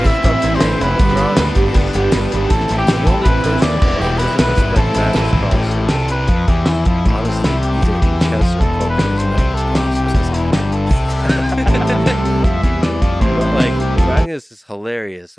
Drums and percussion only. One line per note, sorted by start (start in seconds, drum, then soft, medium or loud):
0.04 kick medium
0.04 closed hi-hat medium
0.04 tambourine medium
0.24 kick medium
0.24 closed hi-hat medium
0.42 closed hi-hat medium
0.42 tambourine medium
0.60 snare loud
0.60 closed hi-hat loud
0.60 tambourine loud
0.81 closed hi-hat medium
0.99 kick loud
0.99 closed hi-hat medium
0.99 tambourine medium
1.08 snare soft
1.17 closed hi-hat medium
1.17 tambourine medium
1.37 snare loud
1.37 closed hi-hat loud
1.37 tambourine loud
1.47 snare soft
1.55 kick medium
1.55 closed hi-hat medium
1.55 tambourine medium
1.74 kick medium
1.74 closed hi-hat loud
1.93 closed hi-hat medium
1.93 tambourine medium
2.12 snare loud
2.12 closed hi-hat loud
2.12 tambourine loud
2.32 closed hi-hat medium
2.50 kick loud
2.50 closed hi-hat loud
2.50 tambourine medium
2.60 snare soft
2.68 closed hi-hat medium
2.68 tambourine medium
2.87 snare loud
2.87 closed hi-hat medium
2.87 tambourine loud
3.06 kick medium
3.06 closed hi-hat medium
3.06 tambourine medium
3.25 kick medium
3.25 closed hi-hat loud
3.44 closed hi-hat medium
3.44 tambourine medium
3.62 snare loud
3.62 closed hi-hat medium
3.62 tambourine loud
3.82 kick loud
3.82 crash medium
4.02 tambourine medium
4.19 closed hi-hat medium
4.19 tambourine medium
4.38 snare loud
4.38 closed hi-hat medium
4.38 tambourine loud
4.48 snare soft
4.57 kick medium
4.57 closed hi-hat medium
4.57 tambourine medium
4.76 kick medium
4.76 closed hi-hat medium
4.76 tambourine soft
4.94 closed hi-hat medium
4.94 tambourine medium
5.13 snare medium
5.13 tambourine loud
5.33 floor tom medium
5.33 tambourine soft
5.51 kick medium
5.51 crash medium
5.71 closed hi-hat medium
5.89 snare medium
5.89 closed hi-hat medium
5.89 tambourine medium
6.08 closed hi-hat medium
6.28 kick medium
6.28 closed hi-hat medium
6.48 kick medium
6.48 closed hi-hat medium
6.66 snare medium
6.66 closed hi-hat medium
6.66 tambourine medium
6.85 kick medium
6.85 closed hi-hat soft
7.05 kick medium
7.05 closed hi-hat medium
7.25 closed hi-hat medium
7.44 snare medium
7.44 closed hi-hat medium
7.44 tambourine medium
7.63 closed hi-hat soft
7.82 kick medium
7.82 closed hi-hat medium
8.02 kick loud
8.02 closed hi-hat medium
8.21 snare medium
8.21 closed hi-hat medium
8.21 tambourine loud
8.41 kick medium
8.41 closed hi-hat medium
8.61 kick medium
8.61 closed hi-hat medium
8.81 closed hi-hat medium
8.99 snare medium
8.99 closed hi-hat medium
8.99 tambourine medium
9.20 closed hi-hat medium
9.38 kick medium
9.38 closed hi-hat medium
9.57 closed hi-hat medium
9.75 snare medium
9.75 closed hi-hat medium
9.75 tambourine medium
9.95 closed hi-hat soft
10.15 kick medium
10.15 closed hi-hat medium
10.34 closed hi-hat medium
10.53 snare medium
10.53 closed hi-hat medium
10.53 tambourine medium
10.72 closed hi-hat soft
10.91 kick medium
10.91 closed hi-hat medium
11.10 closed hi-hat medium
11.29 snare medium
11.29 closed hi-hat medium
11.29 tambourine loud
11.49 closed hi-hat medium
11.67 kick medium
11.67 closed hi-hat medium
11.87 closed hi-hat medium
12.06 snare medium
12.06 closed hi-hat medium
12.06 tambourine medium
12.25 closed hi-hat medium
12.44 kick medium
12.44 closed hi-hat medium
12.64 kick medium
12.64 closed hi-hat medium
12.83 snare loud
12.83 closed hi-hat medium
12.83 tambourine loud
13.02 kick medium
13.02 closed hi-hat medium
13.21 kick medium
13.21 closed hi-hat medium
13.41 closed hi-hat medium
13.60 snare medium
13.60 closed hi-hat medium
13.60 tambourine medium
13.80 closed hi-hat soft
13.98 kick medium
13.98 closed hi-hat medium
14.17 kick medium
14.17 closed hi-hat medium